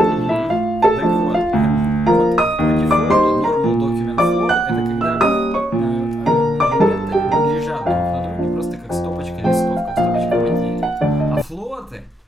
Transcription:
Already playing: F3 A3 D4 A4 A5
0.29 E4 E5
0.49 A2 F4 F5
0.82 A4 A5
1.02 F3 A3 D4
1.34 F4 F5
1.53 D2
2.06 F3 A#3 F4 A#4 A#5
2.38 D#5 D#6
2.58 D#2
2.91 D5 D6
3.10 G3 A#3 D#4 C5 C6
3.44 A#4 A#5
3.64 A#2
4.17 F3 A#3 F4 D5 D6
4.49 F#5 F#6
4.69 A#2
5.01 E5 E6
5.21 G3 A#3 C#4 D#5 D#6
5.54 C#5 C#6
5.72 A#2
6.26 D3 A#3 D4 A#4 A#5
6.60 D5 D6
6.71 A#4 A#5
6.80 G2 A4 A5
7.12 G4 G5
7.32 D3 A#3 D4 A#4 A#5
7.81 G5
7.85 F2 F4 F5
8.38 F3 A#3 D4
8.89 F2
9.44 F3 A3 C4 C5 G5
9.76 F5
9.87 G5
9.97 A#1 A#2 F5
10.14 D#5
10.31 F4 A#4 D5
10.49 F3 A#3 D4
10.83 F#5
11.01 D2 D3 D5
11.20 D#5
11.37 D5

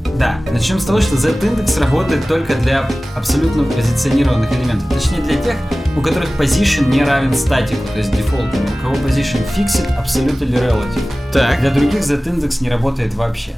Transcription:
Already playing: E2
0.05 B3 D4 G4 A4, kick, cross-stick, closed hi-hat
0.19 D#2 D#3, kick, closed hi-hat
0.46 F2 A#3 D#4 G4 C#5 D#5, cross-stick, closed hi-hat
0.61 A#1 D#4 C5, snare
0.74 high tom
0.87 A1 A#3 C#4 D#4 G4 A#4 C#5, mid tom
0.94 floor tom
1.01 G#1 G#2 D#4 G#4 C5, kick, crash, tambourine
1.27 D#4 G#4 C5, snare, ride, tambourine
1.42 A#1 G#4 C5 D#5, clap, ride, tambourine
1.68 D#4 G#4 A#4, kick, snare, ride, tambourine
1.82 C2 C3 G4 A#4 E5, kick, ride, tambourine
2.08 E2 A#3 C4 E4 G4 C5, snare, ride, tambourine
2.22 G1 E4 G4 C5, clap, ride, tambourine
2.48 F#1 A#3 C4 E4 G4 C5, snare, ride, tambourine
2.63 F1 F4 G#4 C5, kick, ride, tambourine
2.87 C4 F4 G#4, snare, ride, tambourine
3.03 G1 F4 A#4, clap, ride, tambourine
3.28 C4 F4 G4, kick, snare, ride, tambourine
3.43 G#1 G#2 D#4 F#4 A#4, kick, ride, tambourine
3.69 C4 D#4 F#4 G#4 D#5, snare, ride, tambourine
3.84 D#2 D#4 F#4 C5, clap, ride, tambourine
4.09 D2 C4 D#4 F#4 G#4 D#5, snare, ride, tambourine
4.24 C#2 C#3 G#4 D#5, kick, ride, tambourine
4.49 F4 G#4 C#5, snare, ride, tambourine
4.64 D#2, clap, ride, tambourine
4.90 F4 G#4 C#5, kick, snare, ride, tambourine
5.04 D2 D3 G#4 B4 E5, kick, ride, tambourine
5.30 C#2 B3 D4 F4 G#4 B4 D5, snare, ride, tambourine
5.44 F2, clap, ride, tambourine
5.70 E2 B3 D4 D#4 F4 G#4 C5 E5, snare, ride, tambourine
5.85 D#2 D#3, kick, ride, tambourine
6.11 D#4 G#4 A#4 C5, snare, ride, tambourine
6.25 C#2, clap, ride, tambourine
6.51 D#4 G#4 C5 D#5, kick, snare, ride, tambourine
6.65 D#2 D#3 G4 A#4 D#5, kick, ride, tambourine
6.91 C2 D#4 G4 A#4, snare, ride, tambourine
7.06 A#1, clap, ride, tambourine
7.31 A1 D#4 G4 A#4, snare, ride, tambourine
7.46 G#1 G#2 D#4 G#4 C5, kick, ride, tambourine
7.72 D#4 G#4 C5 C#5, snare, ride, tambourine
7.87 A#1 G#4 C5 D#5, clap, ride, tambourine
8.12 D#4 G#4 C5, kick, snare, ride, tambourine
8.27 C2 C3 G4 A#4 E5, kick, ride, tambourine
8.53 E2 A#3 D4 E4 A4 C5 D5, snare, ride, tambourine
8.67 D2 E4 G4 C5, clap, ride, tambourine
8.94 A#3 D4 E4 A4 D5, snare, ride, tambourine
9.08 A1 A2 A4 C5 D#5, kick, ride, tambourine
9.33 C4 F4 A4, snare, ride, tambourine
9.48 F1 A4 C5 F5, clap, ride, tambourine
9.74 C4 F4 C5, kick, snare, ride, tambourine
9.89 C2, kick, ride, tambourine
10.14 C4 F4 G4, snare, ride, tambourine
10.29 C2, clap, ride, tambourine
10.55 B1 C4 F4 G4, snare, ride, tambourine
10.70 A#1 A#2 D4 F4 A#4, kick, ride, tambourine
10.96 G#3 A#3 D4 F4 A#4, snare, ride, tambourine
11.10 C2 F4 G#4 D5, clap, ride, tambourine
11.36 A#1 G#3 A#3 D4 F4 A#4, kick, snare, ride, tambourine
11.51 F2 G#4 D5 F5, kick, ride, tambourine
11.77 D2 G#3 A#3 D4 F4 G4, snare, ride, tambourine
11.91 F2 D5, clap, ride, tambourine

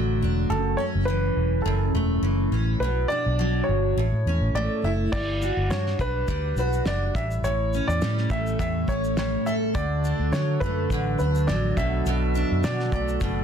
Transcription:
Already playing: A1 D3 F#3 A3 D4 D5
0.22 E1 D4
0.50 F#1 F#2 A4
0.77 C#4 C#5
0.95 F#1
1.05 E3 B4
1.36 E1
1.62 F#1 F#2 A4
1.93 E1 A3
2.22 F#1 E3
2.51 A1 C#4
2.80 B1 B2 B4
3.08 D4 D5
3.26 B1
3.39 F#3
3.64 C#5
3.68 G1
3.97 A1 A2
4.12 A2
4.26 E2 C#4
4.41 A1
4.53 A1 A3 D5
4.83 F#1 E4 E5
5.12 G1 G3 D5, kick, crash
5.42 F#4, shaker
5.57 G1
5.69 G2 D4 C#5, snare, shaker
5.86 snare
5.99 B1 D4 B4, kick, shaker
6.28 D2 G3, kick, shaker
6.56 B1 F#4 B4, shaker
6.73 shaker
6.85 F#1 D4 D5, snare, shaker
7.15 A1 A2 E5, kick, shaker
7.31 shaker
7.42 A1 A2 C#5, shaker
7.73 C#4, shaker
7.88 E2 D5, shaker
8.02 A2 G3, snare, shaker
8.17 snare
8.30 A1 A3 E5, kick, shaker
8.47 shaker
8.59 E2 A2 E5, kick, shaker
8.88 A1 C#4 C#5, kick, shaker
9.04 shaker
9.17 G3 C#5, snare, shaker
9.46 A4 E5, shaker
9.74 D2 D3 A3 F#4 A4 D5, kick, shaker
10.04 D4, shaker
10.19 D2
10.32 D3 F#3 C#5, snare, shaker
10.60 F#2 A3 B4, kick, shaker
10.90 A1 D3, kick, shaker
11.19 D2 D4 B4, shaker
11.35 shaker
11.47 A1 F#3 D5, snare, shaker
11.77 B1 B2 B3 E5, kick, shaker
12.06 B1 B2, shaker
12.35 D4, shaker
12.51 F#2
12.64 F#3 D5, snare, shaker
12.79 snare
12.92 B1 A3 D5, kick, shaker
13.08 shaker
13.21 F#1 B2, kick, shaker

